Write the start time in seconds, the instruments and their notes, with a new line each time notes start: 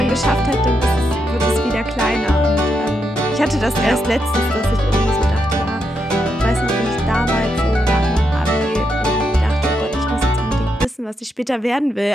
Already playing: upright bass E1, steel-string acoustic guitar E2, five-string banjo G3, resonator guitar played with a steel bar B4
0.09 five-string banjo E4, mandolin F5
0.23 upright bass A1, steel-string acoustic guitar E3 G3 B3 E4, five-string banjo G3, mandolin B3 E4 B4 G5
0.38 steel-string acoustic guitar B3 E4, five-string banjo G4
0.52 upright bass B1, steel-string acoustic guitar B2, five-string banjo B3, resonator guitar played with a steel bar A4
0.67 five-string banjo E4, resonator guitar played with a steel bar G4
0.81 upright bass C#2, steel-string acoustic guitar E3 G3 B3 E4, mandolin B3 E4 B4 G5, five-string banjo G4
0.97 five-string banjo B3, steel-string acoustic guitar B3 E4
1.11 upright bass D2, steel-string acoustic guitar D3, five-string banjo A3, resonator guitar played with a steel bar F#4
1.27 five-string banjo D4
1.40 steel-string acoustic guitar D3 A3 D4 F#4, mandolin A3 F#4 D5 F#5, five-string banjo A3
1.56 five-string banjo D4, steel-string acoustic guitar D4 F#4, mandolin F5
1.70 upright bass A1, steel-string acoustic guitar A2, five-string banjo D4
1.85 five-string banjo D4
1.99 steel-string acoustic guitar D3 A3 D4 F#4, mandolin A3 F#4 D5 F#5 G5, five-string banjo D4
2.14 five-string banjo D4, mandolin F#5
2.28 upright bass D2, steel-string acoustic guitar D3, five-string banjo A3, resonator guitar played with a steel bar D4
2.44 five-string banjo D4, mandolin F5
2.57 steel-string acoustic guitar D3 A3 D4 F#4, five-string banjo A3, mandolin A3 F#4 D5 F#5
2.73 five-string banjo D4
2.87 upright bass A1, steel-string acoustic guitar A2, five-string banjo D4
3.02 five-string banjo D4
3.16 steel-string acoustic guitar D3 A3 D4 F#4, mandolin A3 F#4 D5 F#5, five-string banjo D4, resonator guitar played with a steel bar F#4
3.32 five-string banjo D4, steel-string acoustic guitar D4 F#4
3.46 upright bass G1, steel-string acoustic guitar G2, five-string banjo G3
3.61 five-string banjo D4
3.75 steel-string acoustic guitar D3 G3 B3 G4, five-string banjo B3, mandolin B3 G4 D5 G5
3.91 five-string banjo D3, steel-string acoustic guitar B3 G4
4.04 upright bass D2, steel-string acoustic guitar D3, five-string banjo G3, mandolin B4
4.20 five-string banjo D3, mandolin D5
4.33 steel-string acoustic guitar D3 G3 B3 G4, mandolin B3 G4 D5 F#5 G5, five-string banjo B3
4.49 five-string banjo G3, steel-string acoustic guitar B3 G4, mandolin E5
4.63 upright bass G1, steel-string acoustic guitar G2, five-string banjo G3, mandolin D5
4.79 five-string banjo B3, mandolin C#5
4.92 steel-string acoustic guitar D3 G3 B3 G4, mandolin B3 G4 B4 D5 G5, five-string banjo D4
5.07 five-string banjo G4, mandolin A4
5.21 upright bass D2, steel-string acoustic guitar G2, five-string banjo D4, mandolin B4
5.36 five-string banjo G4, mandolin D5
5.51 steel-string acoustic guitar F#2, mandolin B3 G4 D5 G5, five-string banjo D4
5.67 five-string banjo G4
5.81 upright bass E1, steel-string acoustic guitar E2, five-string banjo B3
5.96 five-string banjo G3, mandolin G5
6.10 steel-string acoustic guitar E3 G3 B3 E4, mandolin B3 E4 B4 F#5 G5, five-string banjo E4
6.26 five-string banjo G3, steel-string acoustic guitar B3 E4, mandolin D#5
6.39 upright bass B1, steel-string acoustic guitar B2, five-string banjo E4, mandolin E5
6.55 five-string banjo B3, mandolin F#5
6.68 steel-string acoustic guitar E3 G3 B3 E4, mandolin B3 E4 B4 G5, five-string banjo G4
6.85 five-string banjo G3, mandolin G#5
6.98 upright bass E1, steel-string acoustic guitar E2, five-string banjo B3, mandolin G5
7.14 mandolin F#5
7.27 steel-string acoustic guitar E3 G3 B3 E4, mandolin B3 E4 B4 E5 G5, five-string banjo E4
7.43 five-string banjo G3, mandolin D5
7.57 upright bass B1, steel-string acoustic guitar B2, five-string banjo E3, mandolin E5
7.73 five-string banjo E4, mandolin F#5
7.86 steel-string acoustic guitar E3 G3 B3 E4, five-string banjo G3, mandolin B3 E4 B4 G5
8.03 five-string banjo G4, mandolin G#5
8.16 upright bass D2, steel-string acoustic guitar D3, five-string banjo A3, mandolin F#5
8.32 five-string banjo D4
8.45 steel-string acoustic guitar D3 A3 D4 F#4, mandolin A3 F#4 D5 E5 F#5, five-string banjo D4
8.61 five-string banjo D4, steel-string acoustic guitar D4 F#4, mandolin C#5
8.75 upright bass A1, steel-string acoustic guitar A2, five-string banjo D4, mandolin D5
8.90 five-string banjo D4, mandolin F#5
9.04 steel-string acoustic guitar D3 A3 D4 F#4, mandolin A3 F#4 D5 F#5 A5, five-string banjo D4
9.20 five-string banjo D4, steel-string acoustic guitar D4 F#4, mandolin G5
9.34 upright bass D2, steel-string acoustic guitar D3, five-string banjo A3, mandolin F#5
9.49 five-string banjo D4, mandolin G5
9.63 steel-string acoustic guitar D3 A3 D4 F#4, mandolin A3 F#4 D5 E5 F#5, five-string banjo D4
9.80 mandolin C#5
9.92 upright bass C#2, steel-string acoustic guitar C#3, five-string banjo A3, mandolin D5
10.08 five-string banjo D3, mandolin F#4
10.21 upright bass B1, steel-string acoustic guitar B2, mandolin A3 F#4 A4 D5 F#5, five-string banjo D4
10.38 five-string banjo A3, mandolin D5
10.51 upright bass A1, steel-string acoustic guitar A2, five-string banjo C#4, mandolin C#5
10.67 five-string banjo A3
10.80 upright bass A1, steel-string acoustic guitar E3 A3, mandolin A3 E4 C#5 A5, five-string banjo E4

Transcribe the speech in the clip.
dann geschafft hat, dann ist es, wird es wieder kleiner. Und ähm, ich hatte das ja. erst letztens, dass ich irgendwie so dachte, ja, ich weiß noch, wie ich damals so nach meinem Abi irgendwie dachte, oh Gott, ich muss jetzt unbedingt wissen, was ich später werden will.